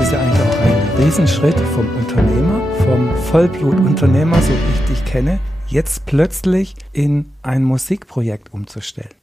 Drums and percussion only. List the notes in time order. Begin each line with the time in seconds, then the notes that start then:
0.33 taiko low-mid
0.64 taiko
1.25 taiko low-mid
2.18 taiko
2.80 taiko low-mid
3.10 taiko
3.72 taiko high
4.03 taiko low-mid
4.33 concert bass drum, taiko, crash